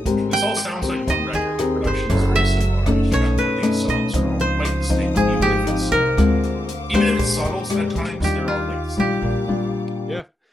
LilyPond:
<<
  \new Staff \with { instrumentName = "String section" } { \time 4/4 \key bes \mixolydian \tempo 4 = 118 << { c'''1 | e'''2 dis'''2 | ees'''1 | d'''1 |
\key ees \major d'''1 | } \\ { <bes' g''>1 | <a' fis''>2 <cis'' a''>2 | <c'' f''>1~ | <c'' f''>2 <g'' bes''>2 |
<g' f''>1 | } >> }
  \new Staff \with { instrumentName = "Koto" } { \time 4/4 \key bes \mixolydian r8 g''4. ees''8 aes'4 c''8 | r8 e''4. cis''8 b'4 dis''8 | r8 c''4. aes'8 g'4 bes'8~ | bes'4. c''4. r4 |
\key ees \major g'8 f'4 g'8 r2 | }
  \new Staff \with { instrumentName = "Nylon-string guitar" } { \time 4/4 \key bes \mixolydian << { <c' g' bes'>4 r8 <c' g' bes'>4. <c' g' bes'>4 | <cis' e' a'>4 r8 <a cis' ees'>4. <a cis' dis'>4 | <f c' ees'>4. <f c' ees'>4. <f c' ees'>8 r8 | <aes c' f'>4 r8 <aes d' g'>4. <aes d' g'>4 |
\key ees \major <g d' f'>4 r8 <g d' f'>4 <g d' f'>4. | } \\ { aes2 ees2 | fis2 b,2 | des2 aes,2 | d2 bes,2 |
ees2 bes,2 | } >> }
  \new Staff \with { instrumentName = "Upright bass" } { \clef bass \time 4/4 \key bes \mixolydian aes,,2 ees,8 ees,4 g,,8 | fis,,2 b,,8 fis,4 b,,8 | des,2 aes,,8 aes,,4 c,8 | d,2 bes,,8 f,4 d,8 |
\key ees \major ees,4. bes,,8 bes,,16 r16 bes,,8 r4 | }
  \new DrumStaff \with { instrumentName = "Drums" } \drummode { \time 4/4 <hh bd>8 hh8 <hh ss>8 <hh bd>8 <hh bd>8 hh8 <hh ss>8 <hh bd>8 | <hh bd ss>8 hh8 hh8 <hh bd ss>8 <hh bd>8 hh8 <hh ss>8 <hh bd>8 | <hh bd>8 hh8 <hh ss>8 <hh bd>8 <hh bd>8 hh8 <hh ss>8 <hh bd>8 | <hh bd ss>8 hh8 hh8 <hh bd ss>8 <hh bd>8 hh8 <hh ss>8 <hh bd>8 |
r4 r4 r4 r4 | }
>>